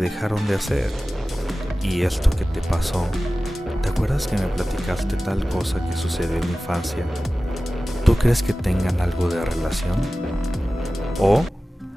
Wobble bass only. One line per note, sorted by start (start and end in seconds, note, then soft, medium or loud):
0.67 1.28 E1 medium
1.29 1.69 E1 medium
2.11 2.41 D2 loud
2.84 3.13 E1 loud
3.66 3.74 D2 loud
3.96 4.56 E1 medium
4.58 4.97 E1 medium
5.40 5.70 D2 medium
6.13 6.41 E1 loud
6.84 7.23 D2 loud
7.25 7.85 E1 medium
7.87 8.26 E1 medium
8.69 8.99 D2 medium
9.41 9.70 E1 loud
10.24 10.32 D2 loud
10.54 11.14 E1 medium
11.15 11.49 E1 medium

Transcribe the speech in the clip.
dejaron de hacer? ¿Y esto que te pasó? ¿Te acuerdas que me platicaste tal cosa que sucedió en la infancia? ¿Tú crees que tengan algo de relación? ¿O